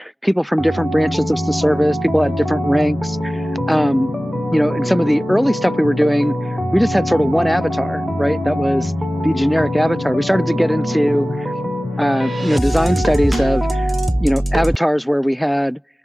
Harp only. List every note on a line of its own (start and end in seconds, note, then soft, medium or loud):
0.58 1.32 F#2 medium
0.76 2.25 E3 medium
1.14 2.63 F#3 medium
1.34 2.06 F#2 medium
1.52 3.01 A3 medium
1.89 3.38 C#4 medium
2.08 2.82 F#2 medium
2.26 3.63 E3 medium
2.64 3.63 F#3 medium
2.83 3.63 F#2 medium
3.02 4.52 A3 medium
3.39 3.82 C#4 medium
3.58 3.82 B2 medium
3.76 4.38 D3 medium
4.14 5.32 F#3 medium
4.33 5.06 B2 medium
4.52 6.02 A3 medium
4.89 6.39 B3 medium
5.08 5.32 B2 medium
5.27 5.88 D3 medium
5.64 6.63 F#3 medium
5.83 6.63 B2 medium
6.02 7.51 A3 medium
6.39 9.50 B3 medium
6.58 7.32 F#2 medium
6.76 8.25 E3 medium
7.14 8.63 F#3 medium
7.34 8.06 F#2 medium
7.52 9.01 A3 medium
7.89 9.38 C#4 medium
8.08 8.82 F#2 loud
8.26 9.63 E3 medium
8.64 9.63 F#3 medium
8.83 9.63 F#2 medium
9.02 10.52 A3 medium
9.39 9.82 C#4 medium
9.58 9.82 B2 loud
9.76 10.38 D3 medium
10.15 11.32 F#3 medium
10.33 11.06 B2 medium
10.52 12.02 A3 medium
10.89 12.39 B3 medium
11.08 11.32 B2 medium
11.27 11.88 D3 medium
11.64 12.63 F#3 medium
11.83 12.63 B2 medium
12.02 14.76 A3 medium
12.39 14.76 B3 medium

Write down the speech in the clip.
people from different branches of the service people had different ranks. Um you know in some of the early stuff we were doing we just had sort of one avatar, right? That was the generic avatar. We started to get into, uh, you know, design studies of, you know, avatars where we had,